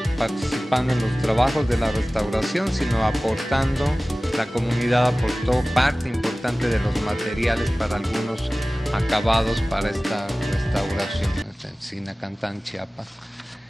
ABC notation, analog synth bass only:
X:1
M:4/4
L:1/16
Q:"Swing 16ths" 1/4=126
K:Em
V:1 name="Analog synth bass" clef=bass
z3 E,,, z2 B,,,4- B,,, z3 E,,,2- | E,,,2 z E,,, z2 B,,,4 z E,, z E,,,3- | E,,,2 z E,,, z2 B,,,4- B,,, z3 E,,,2- | E,,,2 z E,,, z2 B,,,4 z E,, z D,,, E,,, E,,,- |
E,,,2 z E,,, z2 B,,,4- B,,, z3 E,,,2- | E,,,2 z E,,, z2 B,,,4 z E,, z E,,,3 |]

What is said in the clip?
participando en los trabajos de la restauración, sino aportando, la comunidad aportó parte importante de los materiales para algunos acabados para esta restauración, en Sinacantán, Chiapas